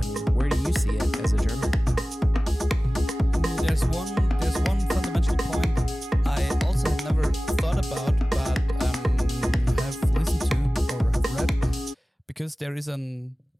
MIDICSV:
0, 0, Header, 1, 6, 480
1, 0, Start_track
1, 0, Tempo, 487805
1, 1225, Time_signature, 4, 2, 24, 8
1, 11756, End_track
2, 0, Start_track
2, 0, Title_t, "Ambient pad"
2, 0, Program_c, 0, 92
2, 0, Note_on_c, 0, 61, 66
2, 0, Note_on_c, 0, 68, 91
2, 0, Note_on_c, 0, 80, 86
2, 1283, Note_on_c, 0, 78, 84
2, 1447, Note_off_c, 0, 80, 0
2, 11756, Note_off_c, 0, 61, 0
2, 11756, Note_off_c, 0, 68, 0
2, 11756, Note_off_c, 0, 78, 0
2, 11756, End_track
3, 0, Start_track
3, 0, Title_t, "Synth texture"
3, 0, Program_c, 1, 99
3, 0, Note_on_c, 1, 68, 84
3, 11756, Note_off_c, 1, 68, 0
3, 11756, End_track
4, 0, Start_track
4, 0, Title_t, "FM bass"
4, 0, Program_c, 2, 39
4, 504, Note_on_c, 2, 37, 80
4, 584, Note_off_c, 2, 37, 0
4, 639, Note_on_c, 2, 37, 86
4, 710, Note_off_c, 2, 37, 0
4, 985, Note_on_c, 2, 37, 101
4, 1065, Note_off_c, 2, 37, 0
4, 1358, Note_on_c, 2, 37, 100
4, 1429, Note_off_c, 2, 37, 0
4, 1600, Note_on_c, 2, 37, 96
4, 1670, Note_off_c, 2, 37, 0
4, 1840, Note_on_c, 2, 37, 83
4, 1910, Note_off_c, 2, 37, 0
4, 2424, Note_on_c, 2, 37, 73
4, 2505, Note_off_c, 2, 37, 0
4, 2560, Note_on_c, 2, 37, 79
4, 2630, Note_off_c, 2, 37, 0
4, 2905, Note_on_c, 2, 37, 93
4, 2985, Note_off_c, 2, 37, 0
4, 3281, Note_on_c, 2, 37, 99
4, 3350, Note_off_c, 2, 37, 0
4, 3521, Note_on_c, 2, 37, 97
4, 3591, Note_off_c, 2, 37, 0
4, 3761, Note_on_c, 2, 37, 78
4, 3830, Note_off_c, 2, 37, 0
4, 4345, Note_on_c, 2, 37, 72
4, 4425, Note_off_c, 2, 37, 0
4, 4480, Note_on_c, 2, 37, 79
4, 4550, Note_off_c, 2, 37, 0
4, 4825, Note_on_c, 2, 37, 98
4, 4905, Note_off_c, 2, 37, 0
4, 5200, Note_on_c, 2, 37, 97
4, 5270, Note_off_c, 2, 37, 0
4, 5440, Note_on_c, 2, 37, 93
4, 5510, Note_off_c, 2, 37, 0
4, 5679, Note_on_c, 2, 37, 81
4, 5750, Note_off_c, 2, 37, 0
4, 6264, Note_on_c, 2, 37, 73
4, 6345, Note_off_c, 2, 37, 0
4, 6399, Note_on_c, 2, 37, 81
4, 6469, Note_off_c, 2, 37, 0
4, 6744, Note_on_c, 2, 37, 102
4, 6824, Note_off_c, 2, 37, 0
4, 7118, Note_on_c, 2, 37, 100
4, 7189, Note_off_c, 2, 37, 0
4, 7359, Note_on_c, 2, 37, 97
4, 7429, Note_off_c, 2, 37, 0
4, 7599, Note_on_c, 2, 37, 83
4, 7670, Note_off_c, 2, 37, 0
4, 8184, Note_on_c, 2, 37, 76
4, 8264, Note_off_c, 2, 37, 0
4, 8319, Note_on_c, 2, 37, 77
4, 8389, Note_off_c, 2, 37, 0
4, 8664, Note_on_c, 2, 37, 97
4, 8744, Note_off_c, 2, 37, 0
4, 9038, Note_on_c, 2, 37, 97
4, 9109, Note_off_c, 2, 37, 0
4, 9279, Note_on_c, 2, 37, 99
4, 9349, Note_off_c, 2, 37, 0
4, 9519, Note_on_c, 2, 37, 83
4, 9590, Note_off_c, 2, 37, 0
4, 10104, Note_on_c, 2, 37, 74
4, 10184, Note_off_c, 2, 37, 0
4, 10239, Note_on_c, 2, 37, 83
4, 10310, Note_off_c, 2, 37, 0
4, 10584, Note_on_c, 2, 37, 98
4, 10665, Note_off_c, 2, 37, 0
4, 10958, Note_on_c, 2, 37, 96
4, 11029, Note_off_c, 2, 37, 0
4, 11199, Note_on_c, 2, 37, 96
4, 11269, Note_off_c, 2, 37, 0
4, 11438, Note_on_c, 2, 37, 81
4, 11509, Note_off_c, 2, 37, 0
4, 11756, End_track
5, 0, Start_track
5, 0, Title_t, "Percussion blips"
5, 398, Note_on_c, 9, 63, 83
5, 496, Note_off_c, 9, 63, 0
5, 983, Note_on_c, 9, 63, 55
5, 1081, Note_off_c, 9, 63, 0
5, 1118, Note_on_c, 9, 63, 76
5, 1216, Note_off_c, 9, 63, 0
5, 1838, Note_on_c, 9, 63, 83
5, 1937, Note_off_c, 9, 63, 0
5, 2319, Note_on_c, 9, 63, 89
5, 2417, Note_off_c, 9, 63, 0
5, 3759, Note_on_c, 9, 63, 81
5, 3858, Note_off_c, 9, 63, 0
5, 4238, Note_on_c, 9, 63, 87
5, 4337, Note_off_c, 9, 63, 0
5, 4823, Note_on_c, 9, 63, 60
5, 4921, Note_off_c, 9, 63, 0
5, 4958, Note_on_c, 9, 63, 72
5, 5056, Note_off_c, 9, 63, 0
5, 5678, Note_on_c, 9, 63, 81
5, 5777, Note_off_c, 9, 63, 0
5, 6157, Note_on_c, 9, 63, 81
5, 6256, Note_off_c, 9, 63, 0
5, 7598, Note_on_c, 9, 63, 74
5, 7697, Note_off_c, 9, 63, 0
5, 8079, Note_on_c, 9, 63, 78
5, 8177, Note_off_c, 9, 63, 0
5, 8664, Note_on_c, 9, 63, 58
5, 8762, Note_off_c, 9, 63, 0
5, 8797, Note_on_c, 9, 63, 71
5, 8896, Note_off_c, 9, 63, 0
5, 9517, Note_on_c, 9, 63, 75
5, 9616, Note_off_c, 9, 63, 0
5, 9998, Note_on_c, 9, 63, 79
5, 10097, Note_off_c, 9, 63, 0
5, 11439, Note_on_c, 9, 63, 76
5, 11537, Note_off_c, 9, 63, 0
5, 11756, End_track
6, 0, Start_track
6, 0, Title_t, "Drums"
6, 25, Note_on_c, 9, 46, 72
6, 123, Note_off_c, 9, 46, 0
6, 157, Note_on_c, 9, 37, 39
6, 160, Note_on_c, 9, 69, 56
6, 256, Note_off_c, 9, 37, 0
6, 258, Note_off_c, 9, 69, 0
6, 264, Note_on_c, 9, 36, 127
6, 363, Note_off_c, 9, 36, 0
6, 503, Note_on_c, 9, 37, 89
6, 505, Note_on_c, 9, 46, 83
6, 601, Note_off_c, 9, 37, 0
6, 603, Note_off_c, 9, 46, 0
6, 639, Note_on_c, 9, 69, 52
6, 738, Note_off_c, 9, 69, 0
6, 744, Note_on_c, 9, 26, 96
6, 745, Note_on_c, 9, 36, 99
6, 843, Note_off_c, 9, 26, 0
6, 843, Note_off_c, 9, 36, 0
6, 878, Note_on_c, 9, 37, 39
6, 976, Note_off_c, 9, 37, 0
6, 984, Note_on_c, 9, 46, 73
6, 1083, Note_off_c, 9, 46, 0
6, 1119, Note_on_c, 9, 26, 73
6, 1119, Note_on_c, 9, 69, 57
6, 1217, Note_off_c, 9, 26, 0
6, 1217, Note_off_c, 9, 69, 0
6, 1223, Note_on_c, 9, 37, 77
6, 1225, Note_on_c, 9, 36, 118
6, 1322, Note_off_c, 9, 37, 0
6, 1323, Note_off_c, 9, 36, 0
6, 1359, Note_on_c, 9, 69, 42
6, 1458, Note_off_c, 9, 69, 0
6, 1464, Note_on_c, 9, 46, 78
6, 1563, Note_off_c, 9, 46, 0
6, 1599, Note_on_c, 9, 37, 37
6, 1600, Note_on_c, 9, 69, 52
6, 1697, Note_off_c, 9, 37, 0
6, 1698, Note_off_c, 9, 69, 0
6, 1705, Note_on_c, 9, 26, 93
6, 1705, Note_on_c, 9, 36, 112
6, 1803, Note_off_c, 9, 26, 0
6, 1803, Note_off_c, 9, 36, 0
6, 1838, Note_on_c, 9, 47, 83
6, 1839, Note_on_c, 9, 69, 41
6, 1937, Note_off_c, 9, 47, 0
6, 1938, Note_off_c, 9, 69, 0
6, 1943, Note_on_c, 9, 37, 83
6, 1945, Note_on_c, 9, 46, 71
6, 2041, Note_off_c, 9, 37, 0
6, 2043, Note_off_c, 9, 46, 0
6, 2080, Note_on_c, 9, 69, 56
6, 2178, Note_off_c, 9, 69, 0
6, 2185, Note_on_c, 9, 36, 125
6, 2283, Note_off_c, 9, 36, 0
6, 2319, Note_on_c, 9, 37, 41
6, 2417, Note_off_c, 9, 37, 0
6, 2425, Note_on_c, 9, 46, 79
6, 2523, Note_off_c, 9, 46, 0
6, 2559, Note_on_c, 9, 69, 56
6, 2657, Note_off_c, 9, 69, 0
6, 2665, Note_on_c, 9, 26, 102
6, 2665, Note_on_c, 9, 36, 107
6, 2665, Note_on_c, 9, 37, 75
6, 2763, Note_off_c, 9, 26, 0
6, 2763, Note_off_c, 9, 36, 0
6, 2763, Note_off_c, 9, 37, 0
6, 2799, Note_on_c, 9, 47, 74
6, 2898, Note_off_c, 9, 47, 0
6, 2905, Note_on_c, 9, 46, 74
6, 3004, Note_off_c, 9, 46, 0
6, 3039, Note_on_c, 9, 37, 39
6, 3040, Note_on_c, 9, 26, 66
6, 3040, Note_on_c, 9, 69, 54
6, 3137, Note_off_c, 9, 37, 0
6, 3138, Note_off_c, 9, 26, 0
6, 3138, Note_off_c, 9, 69, 0
6, 3145, Note_on_c, 9, 36, 114
6, 3243, Note_off_c, 9, 36, 0
6, 3280, Note_on_c, 9, 69, 42
6, 3378, Note_off_c, 9, 69, 0
6, 3385, Note_on_c, 9, 37, 79
6, 3385, Note_on_c, 9, 46, 83
6, 3483, Note_off_c, 9, 37, 0
6, 3484, Note_off_c, 9, 46, 0
6, 3519, Note_on_c, 9, 69, 51
6, 3618, Note_off_c, 9, 69, 0
6, 3625, Note_on_c, 9, 26, 95
6, 3625, Note_on_c, 9, 36, 107
6, 3724, Note_off_c, 9, 26, 0
6, 3724, Note_off_c, 9, 36, 0
6, 3759, Note_on_c, 9, 37, 38
6, 3759, Note_on_c, 9, 47, 78
6, 3760, Note_on_c, 9, 69, 39
6, 3858, Note_off_c, 9, 37, 0
6, 3858, Note_off_c, 9, 47, 0
6, 3858, Note_off_c, 9, 69, 0
6, 3866, Note_on_c, 9, 46, 72
6, 3964, Note_off_c, 9, 46, 0
6, 4000, Note_on_c, 9, 69, 54
6, 4098, Note_off_c, 9, 69, 0
6, 4105, Note_on_c, 9, 36, 120
6, 4105, Note_on_c, 9, 37, 76
6, 4203, Note_off_c, 9, 36, 0
6, 4203, Note_off_c, 9, 37, 0
6, 4346, Note_on_c, 9, 46, 82
6, 4444, Note_off_c, 9, 46, 0
6, 4479, Note_on_c, 9, 37, 39
6, 4480, Note_on_c, 9, 69, 51
6, 4577, Note_off_c, 9, 37, 0
6, 4578, Note_off_c, 9, 69, 0
6, 4585, Note_on_c, 9, 26, 93
6, 4585, Note_on_c, 9, 36, 108
6, 4683, Note_off_c, 9, 26, 0
6, 4683, Note_off_c, 9, 36, 0
6, 4720, Note_on_c, 9, 69, 29
6, 4818, Note_off_c, 9, 69, 0
6, 4823, Note_on_c, 9, 37, 78
6, 4825, Note_on_c, 9, 46, 77
6, 4921, Note_off_c, 9, 37, 0
6, 4923, Note_off_c, 9, 46, 0
6, 4959, Note_on_c, 9, 26, 67
6, 4959, Note_on_c, 9, 69, 52
6, 5058, Note_off_c, 9, 26, 0
6, 5058, Note_off_c, 9, 69, 0
6, 5065, Note_on_c, 9, 36, 120
6, 5163, Note_off_c, 9, 36, 0
6, 5200, Note_on_c, 9, 69, 42
6, 5298, Note_off_c, 9, 69, 0
6, 5303, Note_on_c, 9, 37, 73
6, 5304, Note_on_c, 9, 46, 85
6, 5402, Note_off_c, 9, 37, 0
6, 5403, Note_off_c, 9, 46, 0
6, 5440, Note_on_c, 9, 69, 53
6, 5538, Note_off_c, 9, 69, 0
6, 5545, Note_on_c, 9, 26, 91
6, 5545, Note_on_c, 9, 36, 102
6, 5643, Note_off_c, 9, 26, 0
6, 5643, Note_off_c, 9, 36, 0
6, 5678, Note_on_c, 9, 37, 37
6, 5678, Note_on_c, 9, 47, 74
6, 5680, Note_on_c, 9, 69, 40
6, 5777, Note_off_c, 9, 37, 0
6, 5777, Note_off_c, 9, 47, 0
6, 5778, Note_off_c, 9, 69, 0
6, 5785, Note_on_c, 9, 46, 76
6, 5883, Note_off_c, 9, 46, 0
6, 5920, Note_on_c, 9, 69, 58
6, 6018, Note_off_c, 9, 69, 0
6, 6022, Note_on_c, 9, 37, 79
6, 6025, Note_on_c, 9, 36, 114
6, 6121, Note_off_c, 9, 37, 0
6, 6123, Note_off_c, 9, 36, 0
6, 6265, Note_on_c, 9, 46, 83
6, 6363, Note_off_c, 9, 46, 0
6, 6398, Note_on_c, 9, 37, 40
6, 6398, Note_on_c, 9, 69, 51
6, 6497, Note_off_c, 9, 37, 0
6, 6497, Note_off_c, 9, 69, 0
6, 6504, Note_on_c, 9, 26, 92
6, 6504, Note_on_c, 9, 36, 102
6, 6603, Note_off_c, 9, 26, 0
6, 6603, Note_off_c, 9, 36, 0
6, 6639, Note_on_c, 9, 47, 75
6, 6737, Note_off_c, 9, 47, 0
6, 6745, Note_on_c, 9, 37, 76
6, 6745, Note_on_c, 9, 46, 79
6, 6843, Note_off_c, 9, 37, 0
6, 6843, Note_off_c, 9, 46, 0
6, 6879, Note_on_c, 9, 26, 65
6, 6879, Note_on_c, 9, 69, 53
6, 6978, Note_off_c, 9, 26, 0
6, 6978, Note_off_c, 9, 69, 0
6, 6984, Note_on_c, 9, 36, 115
6, 7083, Note_off_c, 9, 36, 0
6, 7118, Note_on_c, 9, 37, 40
6, 7119, Note_on_c, 9, 69, 43
6, 7217, Note_off_c, 9, 37, 0
6, 7218, Note_off_c, 9, 69, 0
6, 7224, Note_on_c, 9, 46, 88
6, 7322, Note_off_c, 9, 46, 0
6, 7359, Note_on_c, 9, 69, 52
6, 7457, Note_off_c, 9, 69, 0
6, 7464, Note_on_c, 9, 26, 92
6, 7464, Note_on_c, 9, 36, 103
6, 7464, Note_on_c, 9, 37, 80
6, 7562, Note_off_c, 9, 37, 0
6, 7563, Note_off_c, 9, 26, 0
6, 7563, Note_off_c, 9, 36, 0
6, 7598, Note_on_c, 9, 47, 77
6, 7599, Note_on_c, 9, 69, 40
6, 7697, Note_off_c, 9, 47, 0
6, 7697, Note_off_c, 9, 69, 0
6, 7704, Note_on_c, 9, 46, 79
6, 7802, Note_off_c, 9, 46, 0
6, 7839, Note_on_c, 9, 37, 39
6, 7839, Note_on_c, 9, 69, 56
6, 7937, Note_off_c, 9, 37, 0
6, 7937, Note_off_c, 9, 69, 0
6, 7944, Note_on_c, 9, 36, 119
6, 8043, Note_off_c, 9, 36, 0
6, 8184, Note_on_c, 9, 37, 82
6, 8184, Note_on_c, 9, 46, 89
6, 8282, Note_off_c, 9, 37, 0
6, 8282, Note_off_c, 9, 46, 0
6, 8319, Note_on_c, 9, 69, 54
6, 8417, Note_off_c, 9, 69, 0
6, 8424, Note_on_c, 9, 26, 89
6, 8424, Note_on_c, 9, 36, 97
6, 8522, Note_off_c, 9, 26, 0
6, 8523, Note_off_c, 9, 36, 0
6, 8559, Note_on_c, 9, 37, 39
6, 8657, Note_off_c, 9, 37, 0
6, 8664, Note_on_c, 9, 46, 80
6, 8762, Note_off_c, 9, 46, 0
6, 8799, Note_on_c, 9, 26, 66
6, 8799, Note_on_c, 9, 69, 57
6, 8897, Note_off_c, 9, 26, 0
6, 8897, Note_off_c, 9, 69, 0
6, 8904, Note_on_c, 9, 37, 80
6, 8905, Note_on_c, 9, 36, 112
6, 9002, Note_off_c, 9, 37, 0
6, 9003, Note_off_c, 9, 36, 0
6, 9039, Note_on_c, 9, 69, 45
6, 9137, Note_off_c, 9, 69, 0
6, 9144, Note_on_c, 9, 46, 90
6, 9242, Note_off_c, 9, 46, 0
6, 9278, Note_on_c, 9, 37, 42
6, 9278, Note_on_c, 9, 69, 53
6, 9376, Note_off_c, 9, 37, 0
6, 9376, Note_off_c, 9, 69, 0
6, 9384, Note_on_c, 9, 26, 92
6, 9384, Note_on_c, 9, 36, 107
6, 9482, Note_off_c, 9, 26, 0
6, 9483, Note_off_c, 9, 36, 0
6, 9517, Note_on_c, 9, 47, 80
6, 9519, Note_on_c, 9, 69, 43
6, 9616, Note_off_c, 9, 47, 0
6, 9617, Note_off_c, 9, 69, 0
6, 9623, Note_on_c, 9, 37, 88
6, 9624, Note_on_c, 9, 46, 78
6, 9722, Note_off_c, 9, 37, 0
6, 9723, Note_off_c, 9, 46, 0
6, 9759, Note_on_c, 9, 69, 59
6, 9857, Note_off_c, 9, 69, 0
6, 9864, Note_on_c, 9, 36, 120
6, 9963, Note_off_c, 9, 36, 0
6, 9998, Note_on_c, 9, 37, 44
6, 10097, Note_off_c, 9, 37, 0
6, 10104, Note_on_c, 9, 46, 90
6, 10202, Note_off_c, 9, 46, 0
6, 10239, Note_on_c, 9, 69, 59
6, 10337, Note_off_c, 9, 69, 0
6, 10344, Note_on_c, 9, 26, 95
6, 10344, Note_on_c, 9, 36, 99
6, 10344, Note_on_c, 9, 37, 80
6, 10442, Note_off_c, 9, 26, 0
6, 10443, Note_off_c, 9, 36, 0
6, 10443, Note_off_c, 9, 37, 0
6, 10478, Note_on_c, 9, 47, 80
6, 10576, Note_off_c, 9, 47, 0
6, 10584, Note_on_c, 9, 46, 81
6, 10682, Note_off_c, 9, 46, 0
6, 10718, Note_on_c, 9, 37, 41
6, 10719, Note_on_c, 9, 26, 67
6, 10719, Note_on_c, 9, 69, 61
6, 10816, Note_off_c, 9, 37, 0
6, 10817, Note_off_c, 9, 26, 0
6, 10817, Note_off_c, 9, 69, 0
6, 10824, Note_on_c, 9, 36, 111
6, 10923, Note_off_c, 9, 36, 0
6, 10959, Note_on_c, 9, 69, 47
6, 11058, Note_off_c, 9, 69, 0
6, 11064, Note_on_c, 9, 37, 85
6, 11064, Note_on_c, 9, 46, 86
6, 11162, Note_off_c, 9, 37, 0
6, 11162, Note_off_c, 9, 46, 0
6, 11199, Note_on_c, 9, 69, 58
6, 11297, Note_off_c, 9, 69, 0
6, 11304, Note_on_c, 9, 26, 98
6, 11304, Note_on_c, 9, 36, 101
6, 11402, Note_off_c, 9, 26, 0
6, 11403, Note_off_c, 9, 36, 0
6, 11439, Note_on_c, 9, 37, 41
6, 11439, Note_on_c, 9, 47, 80
6, 11439, Note_on_c, 9, 69, 41
6, 11537, Note_off_c, 9, 37, 0
6, 11537, Note_off_c, 9, 47, 0
6, 11537, Note_off_c, 9, 69, 0
6, 11544, Note_on_c, 9, 46, 77
6, 11643, Note_off_c, 9, 46, 0
6, 11679, Note_on_c, 9, 69, 60
6, 11756, Note_off_c, 9, 69, 0
6, 11756, End_track
0, 0, End_of_file